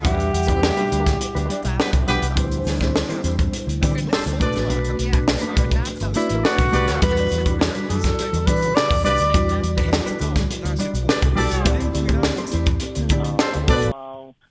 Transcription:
<<
  \new Staff \with { instrumentName = "Horn section" } { \time 4/4 \key e \minor \tempo 4 = 103 <b g' b'>16 r2 r8. <b g' b'>16 r16 <b g' b'>8 | r2. <g' a' c''>16 r16 <a' b' d''>8 | r2. <a' b' d''>16 r16 <g' b' d''>8~ | <g' b' d''>16 r2 r8. <g' b' d''>16 r16 <g' b' d''>8 |
r2. <g' b' d''>16 r16 <g' a' d''>8~ | <g' a' d''>16 r2 r8. <g' a' c''>16 r16 <a' b' d''>8 | }
  \new Staff \with { instrumentName = "Alto saxophone" } { \time 4/4 \key e \minor g'2. r4 | r1 | r2 r8 e'8 fis'4 | b'4 r8 a'4 b'8 d''8 d''8~ |
d''8 r2. r8 | r1 | }
  \new Staff \with { instrumentName = "Tine electric piano" } { \time 4/4 \key e \minor <g e' e'' fis''>1 | <g d' e' b' c''>2.~ <g d' e' b' c''>8 <a c' d' fis' b'>8~ | <a c' d' fis' b'>2~ <a c' d' fis' b'>8 <a d' fis' b'>4. | <g e' fis' d''>1 |
<g e' fis' d''>2.~ <g e' fis' d''>8 <g e' fis' d''>8 | <c' e' g' d''>2.~ <c' e' g' d''>8 <b fis' a' c'' d''>8 | }
  \new Staff \with { instrumentName = "Clean electric guitar" } { \time 4/4 \key e \minor <g d' fis' b'>8 r16 <g d' fis' b'>16 r16 <g d' fis' b'>16 <g d' fis' b'>16 r8 <g d' fis' b'>16 <g d' fis' d''>16 r8. <g d' fis' b'>16 r16 | <c' e' g' c''>8 r16 <c' e' g' c''>16 r16 <c' e' g' c''>16 <c' e' g' c''>16 r8. <c' e' g' d''>16 r8. <a d' fis' b'>16 r16 | <a d' fis' b'>8 r16 <a d' fis' b'>16 r16 <a d' fis' b'>16 <a d' fis' b'>16 r8. <a d' fis' d''>16 r8. <a d' fis' b'>16 r16 | <g d' fis' b'>8 r16 <g d' fis' b'>16 r16 <g d' fis' b'>16 <g d' fis' b'>16 r8. <g d' fis' d''>16 r8. <g d' fis' b'>16 r16 |
<g d' fis' b'>8 r16 <g d' fis' b'>16 r16 <g d' fis' b'>16 <g d' fis' b'>16 r8. <g d' fis' d''>16 r8. <g d' fis' b'>16 r16 | <a e' g' c''>8 r16 <a e' g' c''>16 r16 <a e' g' c''>16 <a e' g' c''>16 r8. <a e' g' d''>16 r8 <a e' g' c''>16 <a d' fis' b'>16 r16 | }
  \new Staff \with { instrumentName = "Fingered electric bass" } { \clef bass \time 4/4 \key e \minor e,8 e,8. r16 d,8 r16 d,16 r16 b,,16 r16 c,16 b,,16 c,16 | d,8 d,8. r16 e,8 r16 d,16 d8 r16 d,16 b,,16 a,,16 | b,,8 b,,8. r16 b,,8 r16 g,,16 r16 a,,16 r16 b,,16 c,16 d,16 | e,8 e,8. r16 fis,8 r16 e,16 e8 r16 e,16 c,16 d,16 |
e,8 e,8. r16 d,8 r16 d,16 r16 b,,16 r16 c,16 b,,16 c,16 | d,8 d,8. r16 e,8 r16 d,16 d8 r16 d,16 b,,16 a,,16 | }
  \new DrumStaff \with { instrumentName = "Drums" } \drummode { \time 4/4 <hh bd>16 hh16 hh16 <hh bd>16 sn16 hh16 hh16 <hh bd sn>16 hh16 hh16 hh16 hh16 sn16 <hh bd>16 hh16 hh16 | <hh bd>16 hh16 <hh sn>16 <hh bd sn>16 sn16 hh16 hh16 <hh bd>16 hh16 hh16 <hh bd>16 hh16 sn16 hh16 <hh bd>16 <hh sn>16 | hh16 hh16 hh16 <hh bd>16 sn16 hh16 <hh bd>16 <hh bd>16 hh16 hh16 hh16 hh16 sn16 <hh bd>16 hh16 <hh sn>16 | <hh bd>16 hh16 hh16 <hh bd>16 sn16 hh16 hh16 <hh bd sn>16 hh16 hh16 <hh bd>16 hh16 sn16 <hh bd>16 hh16 hh16 |
<hh bd>16 hh16 hh16 <hh bd>16 sn16 hh16 hh16 <hh bd sn>16 hh16 hh16 hh16 hh16 sn16 <hh bd>16 hho16 hh16 | <hh bd>16 hh16 hh16 <hh bd>16 sn16 hh16 hh16 <hh bd>16 hh16 hh16 <hh bd>16 hh16 sn16 hh16 <hho bd>16 hh16 | }
>>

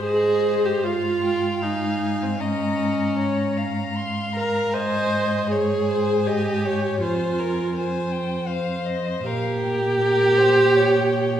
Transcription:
<<
  \new Staff \with { instrumentName = "Violin" } { \time 3/4 \key aes \major \tempo 4 = 78 ees''4 f''8 g''8 aes''4 | bes''4 bes''4 c'''8 bes''8 | aes''4 aes''2 | aes''4 aes''8 g''8 f''8 ees''8 |
f''8 g''2~ g''8 | }
  \new Staff \with { instrumentName = "Violin" } { \time 3/4 \key aes \major c''4 f''2 | ees''4 des''8 f''4. | ees''4 des''8 c''8 ees''8 des''8 | c''8 bes'8 c''4 c''4 |
bes'4 bes'8 c''8 des''4 | }
  \new Staff \with { instrumentName = "Viola" } { \time 3/4 \key aes \major aes'8. g'16 f'4 ees'8. c'16 | des'2 r8 bes'8 | c''4 aes'4 g'4 | f'2 r4 |
g'2. | }
  \new Staff \with { instrumentName = "Cello" } { \clef bass \time 3/4 \key aes \major aes,2.~ | aes,2. | aes,2. | f,2. |
bes,2. | }
>>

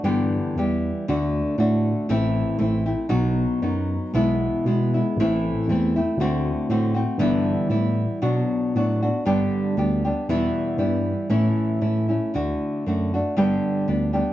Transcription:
<<
  \new Staff \with { instrumentName = "Nylon-string guitar" } { \time 2/4 \key g \major \tempo 4 = 117 <g, d e g b g'>4 <e g b g'>4 | <d a d' fis'>4 <d a d' fis'>4 | <a, e a c' e'>4 <e a c' e'>8 <a c' e'>8 | <b, fis b dis' fis'>4 <fis b dis' fis'>4 |
<b, e gis b e'>4 <e gis b e'>8 <gis b e'>8 | <a, e a c' e'>4 <e a c' e'>8 <a c' e'>8 | <d a c' fis'>4 <d a c' fis'>8 <a c' fis'>8 | <g, d e g b e'>4 <e g b e'>4 |
\key b \minor <b, fis b d' fis'>4 <fis b d' fis'>8 <b d' fis'>8 | <g, d g b d' g'>4 <g b d' g'>8 <g b d' g'>8 | <e, b, e g b e'>4 <e g b e'>4 | <a, e a cis' e'>4 <e a cis' e'>8 <a cis' e'>8 |
<d a d' fis'>4 <d a d' fis'>8 <a d' fis'>8 | <g, d g b d' g'>4 <g b d' g'>8 <g b d' g'>8 | }
  \new Staff \with { instrumentName = "Tine electric piano" } { \clef bass \time 2/4 \key g \major g,4 e,4 | d,4 a,4 | a,,4 a,,4 | b,,4 fis,4 |
b,,4 b,4 | a,,4 e,4 | d,4 a,4 | g,4 a,4 |
\key b \minor b,8 r8 a,4 | g,8 r8 d,4 | e,8 r8 g,4 | a,8 r8 a,4 |
d,8 r8 fis,4 | g,8 r8 d,4 | }
>>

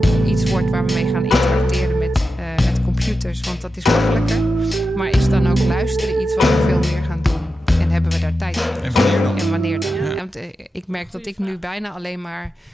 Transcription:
<<
  \new Staff \with { instrumentName = "Clean electric guitar" } { \time 12/8 \key a \minor \tempo 4. = 47 r4. <a c' g' b'>8 r2 r8 <a c' g' b'>8 r4 | r4. <a c' g' b'>8 r2 r8 <a c' g' b'>8 r4 | }
  \new Staff \with { instrumentName = "Tonewheel organ" } { \time 12/8 \key a \minor a'2~ a'8 r2 d'8 e'8 g'8~ | g'8 a'8 a'4 r2 r8 d'8 e'8 g'8 | }
  \new Staff \with { instrumentName = "Tonewheel organ" } { \clef bass \time 12/8 \key a \minor <c g b>4. r1 r8 | <c g b>8 r4 <c g b>8 r1 | }
  \new Staff \with { instrumentName = "Fingered electric bass" } { \clef bass \time 12/8 \key a \minor a,,4. c,4. b,,4. a,,4. | c,4. d,4. e,4. g,4. | }
  \new DrumStaff \with { instrumentName = "Drums" } \drummode { \time 12/8 <hh bd>8 hh8 hh8 <hh sn>8 hh8 <hh bd>8 <hh bd>8 hh8 hh8 <hh sn>8 hh8 hh8 | <hh bd>8 hh8 hh8 <hh sn>8 hh8 <hh bd>8 <hh bd>8 hh8 <hh sn>8 <hh sn>8 hh8 hh8 | }
>>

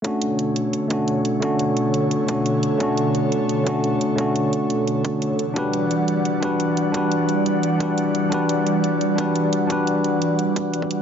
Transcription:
<<
  \new Staff \with { instrumentName = "Tine electric piano" } { \time 4/4 \key b \minor \tempo 4 = 174 <a cis' d' fis'>2~ <a cis' d' fis'>8 <a cis' d' fis'>4. | <a cis' d' fis'>2~ <a cis' d' fis'>8 <a cis' d' fis'>4. | <a cis' d' fis'>2~ <a cis' d' fis'>8 <a cis' d' fis'>4. | <a cis' d' fis'>2~ <a cis' d' fis'>8 r4. |
<d' fis' g' b'>2~ <d' fis' g' b'>8 <d' fis' g' b'>4. | <d' fis' g' b'>2~ <d' fis' g' b'>8 <d' fis' g' b'>4. | <d' fis' g' b'>2~ <d' fis' g' b'>8 <d' fis' g' b'>4. | <d' fis' g' b'>2~ <d' fis' g' b'>8 r4. | }
  \new Staff \with { instrumentName = "Analog synth pad" } { \time 4/4 \key b \minor <b, d a' cis''>1~ | <b, d a' cis''>1~ | <b, d a' cis''>1~ | <b, d a' cis''>2.~ <b, d a' cis''>8 <e g d'' fis''>8~ |
<e g d'' fis''>1~ | <e g d'' fis''>1~ | <e g d'' fis''>1~ | <e g d'' fis''>1 | }
  \new DrumStaff \with { instrumentName = "Drums" } \drummode { \time 4/4 <hh bd>8 hh8 hh8 hh8 hh8 <hh bd>8 hh8 hh8 | <hh bd>8 hh8 hh8 hh8 hh8 <hh bd>8 hh8 hh8 | <hh bd>8 hh8 hh8 hh8 hh8 <hh bd>8 hh8 hh8 | <hh bd>8 hh8 hh8 hh8 hh8 <hh bd>8 hh8 hh8 |
<hh bd>8 hh8 hh8 hh8 hh8 <hh bd>8 hh8 hh8 | <hh bd>8 hh8 hh8 hh8 hh8 <hh bd>8 hh8 hh8 | <hh bd>8 hh8 hh8 hh8 hh8 <hh bd>8 hh8 hh8 | <hh bd>8 hh8 hh8 hh8 hh8 <hh bd>8 hh16 bd16 hh8 | }
>>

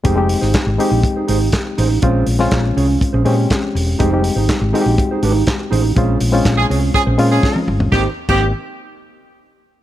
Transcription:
<<
  \new Staff \with { instrumentName = "Clean electric guitar" } { \time 4/4 \key f \minor \tempo 4 = 122 <ees' aes' c''>8 r16 <ees' aes' c''>16 r8 <ees' aes' c''>8 r16 <ees' aes' c''>16 <ees' aes' c''>8 r8 <ees' aes' c''>8 | <des' aes' c''>8 r16 <des' aes' c''>16 r8 <des' aes' des''>8 r16 <des' aes' c''>16 <des' aes' c''>8 r4 | <ees' aes' c''>8 r16 <ees' aes' c''>16 r8 <ees' aes' c''>8 r16 <ees' aes' c''>16 <ees' aes' c''>8 r8 <ees' aes' c''>8 | <des' aes' c''>8 r16 <des' aes' c''>16 r8 <des' aes' des''>8 r16 <des' aes' c''>16 <des' aes' c''>8 r4 |
<ees' g' c''>16 r8 <ees' g' c''>16 r2. | }
  \new Staff \with { instrumentName = "Horn section" } { \time 4/4 \key f \minor r1 | r1 | r1 | r4 r16 <f des' aes'>16 r8 <f des' aes'>16 r8 <f des' aes'>8. r8 |
<ees c' g'>16 r8 <ees c' g'>8 r2 r8. | }
  \new Staff \with { instrumentName = "Reed electric piano" } { \time 4/4 \key f \minor <aes c' ees' g'>16 <aes c' ees' g'>4 r16 <aes c' ees' g'>4. r4 | <aes c' des' f'>8 r16 <aes c' des' f'>4~ <aes c' des' f'>16 r8 <aes c' des' g'>4~ <aes c' des' g'>16 r16 | <aes c' ees' g'>16 <g aes c' ees' g'>4 r16 <aes c' ees' ges' g'>4. r4 | <aes c' des' f'>8 r16 <aes c' des' f'>4~ <aes c' des' f'>16 r8 <aes c' des' f'>4~ <aes c' des' f'>16 r16 |
<bes c' ees' g'>16 r8 <bes c' ees' g'>8 r2 r8. | }
  \new Staff \with { instrumentName = "Fingered electric bass" } { \clef bass \time 4/4 \key f \minor f,,8. aes,,16 r16 aes,,16 r16 bes,,16 r8 aes,,8 r8 a,,8 | bes,,8 bes,,8 bes,,8 c,8 r16 bes,,16 bes,8 r8 fes,,8 | f,,8. aes,,16 r16 aes,,16 r16 bes,,16 r8 aes,,8 r8 a,,8 | bes,,8 bes,,8 bes,,8 c,8 r16 bes,,16 bes,8 r8 g,,8 |
aes,,16 r8 aes,,8 r2 r8. | }
  \new DrumStaff \with { instrumentName = "Drums" } \drummode { \time 4/4 <hh bd>8 hho16 sn16 <hc hh bd sn>8 hho8 <hh bd>8 hho8 <hc hh bd sn>8 hho8 | <hh bd>8 hho16 sn16 <hc hh bd sn>8 hho8 <hh bd>8 hho8 <hc hh bd sn>8 hho8 | <hh bd>8 hho8 <hc hh bd sn>8 hho8 <hh bd>8 hho8 <hc hh bd sn>8 hho8 | <hh bd>8 hho8 <hc hh bd sn>8 hho8 <hh bd>8 hho8 <bd sn>16 tommh16 toml16 tomfh16 |
<bd sn>8. <cymc bd>16 r4 r4 r4 | }
>>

